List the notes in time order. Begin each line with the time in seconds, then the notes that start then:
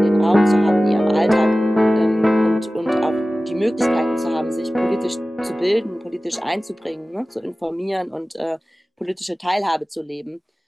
Already playing: G#3 D#4 F#4 A#4 B4
0.34 G#3 D#4 F#4 G#4
0.68 C#5 F#5
0.99 A#4 D#5
1.15 F#4 B4
1.29 A3 E4 G4 C5
1.76 A3 E4 G4 A4
2.24 A3 E4 G4 C5
2.86 C4 E4 F#4 D5
3.81 B3 E4 G#4 C#5
4.75 B3 E4 G#4 C#5
5.38 B3 E4 F#4 C#5
5.47 G#4
6.33 A#3 F4 G#4 C#5
6.80 A#3 F4 G#4 C5
7.28 A#3 F4 G#4 A#4
7.91 B3 D#4 G4 C5
8.00 C#5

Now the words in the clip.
den Raum zu haben in ihrem Alltag, ähm, und, und auch die Möglichkeiten zu haben, sich politisch zu bilden, politisch einzubringen, ne, zu informieren und äh, politische Teilhabe zu leben.